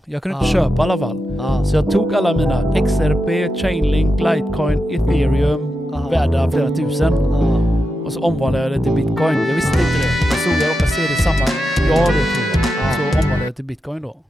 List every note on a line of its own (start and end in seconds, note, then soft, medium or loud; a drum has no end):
0.41 0.82 E1 loud
0.41 1.51 G3 medium
0.41 1.52 D4 medium
0.41 1.52 E4 medium
0.41 1.52 B4 medium
1.29 1.37 F#1 soft
1.49 1.57 F#1 medium
1.58 1.82 G1 medium
1.87 2.70 G3 medium
1.87 2.70 D4 medium
1.87 2.70 E4 medium
1.87 1.96 A#4 medium
1.94 2.20 B4 medium
2.17 2.44 G4 medium
2.17 2.44 E5 medium
2.36 2.44 E1 medium
2.46 2.62 E1 loud
2.46 2.64 B4 medium
2.46 2.64 G5 medium
2.65 2.73 F#1 medium
2.65 2.92 G4 medium
2.65 2.92 E5 medium
2.74 3.15 G1 loud
2.74 3.85 G3 medium
2.74 2.83 A#3 medium
2.74 3.85 F#4 medium
2.74 3.85 A4 medium
2.81 3.88 B3 medium
3.62 3.70 F#1 soft
3.81 3.89 F#1 medium
3.91 4.15 G1 loud
4.20 5.03 G3 medium
4.20 5.03 B3 medium
4.20 5.03 F#4 medium
4.20 5.03 A4 medium
4.49 4.57 F#1 soft
4.69 4.77 F#1 medium
4.98 5.06 A1 medium
5.07 5.48 B1 loud
5.07 6.18 D3 medium
5.07 6.18 B3 medium
5.07 6.18 C#4 medium
5.07 6.18 A4 medium
5.95 6.03 D2 medium
6.15 6.23 D2 medium
6.25 6.49 E2 medium
6.52 7.35 D3 medium
6.52 7.36 B3 medium
6.52 6.82 C#4 medium
6.52 6.82 A4 medium
6.82 7.10 D4 medium
6.82 7.10 B4 medium
7.02 7.10 B1 medium
7.11 7.27 F#1 medium
7.11 7.30 E4 medium
7.11 7.29 C#5 medium
7.30 7.39 G1 medium
7.30 7.40 C#4 medium
7.30 7.58 A4 medium
7.40 7.81 A1 loud
7.40 8.51 E3 medium
7.40 8.51 A3 medium
7.40 8.51 C#4 medium
7.40 8.52 G4 medium
8.28 8.36 G1 soft
8.47 8.55 G1 medium
8.76 8.84 B1 medium
8.85 9.02 A1 medium
8.85 9.68 E3 medium
8.85 9.69 A3 medium
8.85 9.69 C#4 medium
8.85 9.69 G4 medium
9.05 9.14 A1 medium
9.17 9.77 A4 medium
9.34 9.43 A2 loud
9.64 9.72 F#1 medium
9.73 10.14 E1 loud
9.73 10.84 E3 medium
9.73 10.84 B3 medium
9.73 10.84 D4 medium
9.73 10.84 G4 medium
9.73 10.35 B4 loud
9.73 kick loud
9.73 closed hi-hat medium
9.73 crash medium
10.03 closed hi-hat medium
10.22 kick medium
10.22 closed hi-hat soft
10.31 10.39 E2 soft
10.31 10.91 D5 loud
10.31 snare loud
10.31 clap medium
10.31 closed hi-hat medium
10.51 10.59 E2 medium
10.60 snare medium
10.60 closed hi-hat medium
10.80 10.88 E1 loud
10.80 kick medium
10.80 closed hi-hat soft
10.89 11.45 E5 loud
10.89 closed hi-hat medium
11.19 11.43 G1 medium
11.19 kick medium
11.19 closed hi-hat medium
11.38 closed hi-hat soft
11.47 12.03 C#5 medium
11.47 snare loud
11.47 clap medium
11.47 closed hi-hat medium
11.76 11.93 F#1 loud
11.76 12.05 E3 medium
11.76 12.05 B3 medium
11.76 12.05 D4 medium
11.76 12.06 G4 medium
11.76 kick loud
11.76 closed hi-hat medium
11.96 12.05 F#1 medium
11.96 snare medium
11.96 closed hi-hat medium
12.06 12.23 G1 loud
12.06 13.17 G3 medium
12.06 13.17 B3 medium
12.06 13.17 F#4 medium
12.06 13.17 A4 medium
12.06 12.52 B4 loud
12.06 closed hi-hat medium
12.35 closed hi-hat medium
12.54 12.63 A1 medium
12.54 13.39 A4 medium
12.54 kick medium
12.54 closed hi-hat soft
12.64 snare loud
12.64 clap medium
12.64 closed hi-hat medium
12.84 12.92 F#1 medium
12.93 closed hi-hat medium
13.13 13.21 G1 medium
13.13 kick medium
13.13 closed hi-hat medium
13.22 13.39 G1 loud
13.22 closed hi-hat medium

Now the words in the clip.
Jag kunde inte Ja. köpa i alla fall. Ja. Så jag tog alla mina XRP, Chainlink, Litecoin, Ethereum Aha. värda flera tusen. Ja. Och så omvandlade jag det till bitcoin. Jag visste Ja. inte det. Jag såg, jag råkade se det samma dag då tror jag. Ja. Så omvandlade jag till bitcoin då.